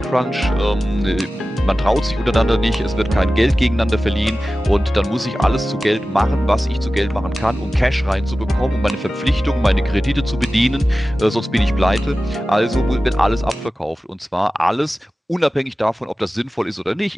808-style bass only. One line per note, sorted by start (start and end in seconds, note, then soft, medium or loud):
0.43 1.16 G#1 loud
1.58 2.32 G#1 loud
2.34 2.75 G#1 loud
2.73 3.10 A#1 medium
3.12 3.49 C#2 loud
3.50 4.62 C#2 loud
4.66 5.03 C#2 loud
5.42 5.79 C#3 loud
6.20 7.69 C2 loud
7.74 8.47 C2 loud
8.50 8.87 C2 loud
9.27 9.64 C2 loud
9.66 10.77 A#1 loud
10.82 11.18 A#1 loud
11.58 12.32 A#1 loud
12.74 13.47 G#1 loud